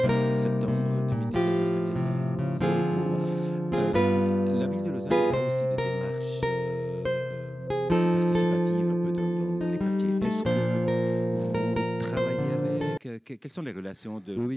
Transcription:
nylon-string guitar
0.03 C3 G3 A#3 D#4
0.09 A#4
0.68 C3
1.12 A#2
1.33 A2 F3 F4 G4
1.96 C3
2.39 C#3
2.61 D3 F3 C4 F4 G#4
3.72 C4 F4 G#4
3.93 G2 G3 B3 F4 B4
5.10 B3 F4 G#4 B4
5.30 C3 C5
5.78 A#4
6.43 A#4
7.05 C5
7.70 G#4
7.90 F3 C4 D#4 A4
8.35 A4
9.18 A4
9.61 D#4
9.81 G3
10.22 A3 A4
10.45 A#2 F3 D4 F4 C5
10.88 A#4
11.55 A#4
11.76 A#4
12.17 C5
12.38 D3
12.80 D#3 A4

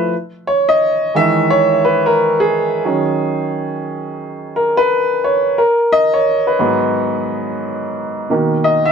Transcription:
upright piano
Already playing: F3 A3 E4 B4 E5
0.47 C#5
0.69 D#5
1.15 D#3 E3 G#3 E5
1.50 C#5
1.85 B4
2.06 A#4
2.40 G#4
2.85 D#3 F#3 C#4
4.56 A#4
4.77 B4
5.24 C#5
5.58 A#4
5.92 D#5
6.14 C#5
6.47 B4
6.59 G#2 F#3 B3
8.30 B2 D#3 A#3
8.64 D#5
8.85 E5

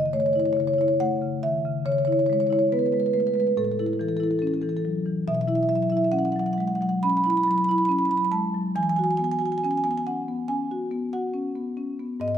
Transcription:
marimba
Already playing: C#3
0.05 D#5
0.13 A3 C#5
0.20 C#5
0.26 C#5
0.33 E4 C#5
0.40 C#5
0.45 C#5
0.53 C#5
0.57 C#3 C#5
0.67 C#5
0.74 C#5
0.78 E4 C#5
0.88 C#5
1.00 A3 F#5
1.21 C#3
1.43 D#3 E5
1.65 C#3
1.86 C#3 C#5
1.92 C#5
1.98 C#5
2.05 E4 C#5
2.12 C#5
2.19 C#5
2.26 G#3 C#5
2.33 C#5
2.40 C#5
2.47 E4 C#5
2.53 C#5
2.59 C#5
2.72 B3 B4
2.79 B4
2.86 B4
2.92 G#3 B4
3.00 B4
3.06 B4
3.13 A3 B4
3.20 B4
3.27 B4
3.34 G#3 B4
3.40 B4
3.47 B4
3.57 A2 A4
3.64 A4
3.71 A4
3.79 E4 A4
3.86 A4
3.93 A4
3.99 E3 A4
4.09 A4
4.17 E4 A4
4.24 A4
4.31 A4
4.39 C#4 A4
4.47 A4
4.54 A4
4.61 E3 A4
4.69 A4
4.77 A4
4.85 F#3
5.06 E3
5.28 B2 E5
5.34 E5
5.41 E5
5.48 E4 E5
5.55 E5
5.63 E5
5.69 F#3 E5
5.75 E5
5.82 E5
5.90 E4 E5
5.97 E5
6.04 E5
6.12 C#4 F#5
6.19 F#5
6.25 F#5
6.32 F#3 F#5
6.39 F#5
6.46 F#5
6.53 F#5
6.58 G#3 F#5
6.67 F#5
6.75 F#5
6.81 F#3 F#5
6.89 F#5
7.03 C#4 B5
7.09 B5
7.17 B5
7.24 E4 B5
7.30 B5
7.37 B5
7.43 B5
7.48 F#3 B5
7.58 B5
7.64 B5
7.69 E4 B5
7.78 B5
7.85 C#4 B5
7.92 B5
7.99 B5
8.05 B5
8.10 F#3 B5
8.17 B5
8.25 B5
8.31 G#3 A5
8.55 F#3
8.76 E3 G#5
8.83 G#5
8.89 G#5
8.96 F#4 G#5
9.04 G#5
9.11 G#5
9.17 B3 G#5
9.24 G#5
9.31 G#5
9.39 F#4 G#5
9.46 G#5
9.52 G#5
9.58 G#5
9.64 C#4 G#5
9.71 G#5
9.77 G#5
9.84 B3 G#5
9.91 G#5
9.98 G#5
10.06 C#4 F#5
10.28 B3
10.48 C#4 G#5
10.71 F#4
10.91 B3
11.13 F#4 F#5
11.34 C#4
11.56 B3
11.77 C#4
11.99 B3
12.20 G#2 D#5
12.28 D#5

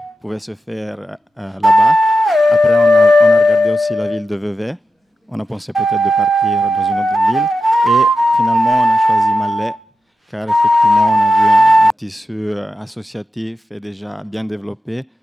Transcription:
ney
1.63 A5
2.34 D5
5.75 G5
6.92 F#5
7.15 A5
7.34 G5
7.51 F#5
7.62 A5
7.73 A#5
7.87 C6
8.16 A#5
8.45 A5
10.49 A#5
11.08 A5

